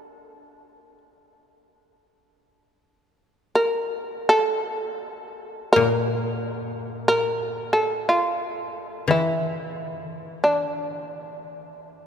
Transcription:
0.00 0.98 D4 medium
3.55 4.26 A#4 medium
4.29 5.71 A4 medium
5.73 8.50 A#2 medium
5.73 7.04 A#4 medium
7.08 7.69 A#4 medium
7.73 8.06 A4 medium
8.09 9.05 F4 medium
9.08 11.92 E3 soft
9.08 10.37 E4 medium
10.44 12.06 D4 medium

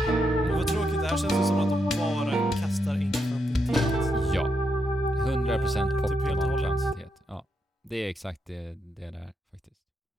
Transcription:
0.00 0.51 A4 loud
0.05 0.65 A#1 medium
0.05 1.01 E3 medium
0.05 1.01 A#3 medium
0.05 1.02 D#4 medium
0.49 1.06 G4 medium
0.68 1.27 D#2 medium
0.68 kick soft
0.68 hi-hat pedal medium
0.68 ride medium
1.09 2.29 D4 medium
1.09 ride soft
1.29 1.89 G2 medium
1.29 1.66 G3 medium
1.29 1.67 B3 medium
1.29 1.67 F4 medium
1.29 1.67 A#4 medium
1.29 kick soft
1.29 ride medium
1.90 2.50 A2 medium
1.90 kick soft
1.90 hi-hat pedal medium
1.90 ride medium
2.31 2.50 G3 medium
2.31 2.50 B3 medium
2.31 2.51 F4 medium
2.31 2.51 A#4 medium
2.51 3.12 G2 medium
2.51 kick soft
2.51 ride medium
3.13 3.74 B2 medium
3.13 kick soft
3.13 snare soft
3.13 hi-hat pedal medium
3.13 ride medium
3.55 kick medium
3.55 ride soft
3.69 6.89 A#3 medium
3.75 6.91 C2 medium
3.75 6.93 G4 medium
3.75 snare loud
3.75 floor tom medium
3.83 7.03 E4 medium
3.94 7.14 A4 medium

